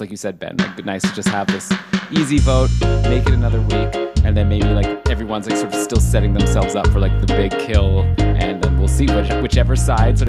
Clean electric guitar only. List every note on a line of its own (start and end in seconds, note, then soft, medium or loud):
2.81 2.93 F4 medium
2.81 2.93 G#4 medium
2.81 2.93 C#5 medium
2.81 2.94 F5 loud
3.04 3.14 F4 medium
3.04 3.13 G#4 medium
3.04 3.13 C#5 medium
3.04 3.13 F5 medium
3.71 3.82 F4 medium
3.71 3.83 G#4 medium
3.71 3.83 C#5 medium
3.71 3.83 F5 medium
3.94 4.03 F4 soft
3.94 4.03 G#4 medium
3.94 4.03 C#5 medium
3.94 4.02 F5 medium
4.60 4.72 D#4 medium
4.60 4.72 G#4 medium
4.60 4.72 C5 medium
4.60 4.73 F5 medium
4.83 4.92 D#4 medium
4.83 4.92 G#4 medium
4.83 4.92 C5 medium
4.83 4.92 F5 medium
5.50 5.61 D#4 medium
5.50 5.62 G#4 medium
5.50 5.62 C5 medium
5.50 5.62 F5 medium
5.72 5.82 D#4 medium
5.72 5.82 G#4 medium
5.72 5.82 C5 medium
5.72 5.81 F5 medium
6.39 6.51 C#4 medium
6.39 6.51 G#4 medium
6.39 6.51 A#4 medium
6.39 6.51 F5 medium
6.62 6.71 C#4 medium
6.62 6.71 G#4 medium
6.62 6.71 A#4 medium
6.62 6.71 F5 medium
7.29 7.40 C#4 medium
7.29 7.41 G#4 medium
7.29 7.41 A#4 medium
7.29 7.41 F5 medium
7.51 7.61 C#4 medium
7.51 7.61 G#4 medium
7.51 7.61 A#4 medium
7.51 7.60 F5 medium
8.18 8.30 D#4 medium
8.18 8.30 G#4 medium
8.18 8.30 C5 medium
8.18 8.30 F5 medium
8.41 8.50 D#4 medium
8.41 8.50 G#4 medium
8.41 8.50 C5 medium
8.41 8.50 F5 medium
9.08 9.19 D#4 medium
9.08 9.20 G#4 medium
9.08 9.20 C5 medium
9.08 9.20 F5 medium
9.30 9.40 D#4 soft
9.30 9.40 G#4 medium
9.30 9.39 C5 medium
9.30 9.39 F5 medium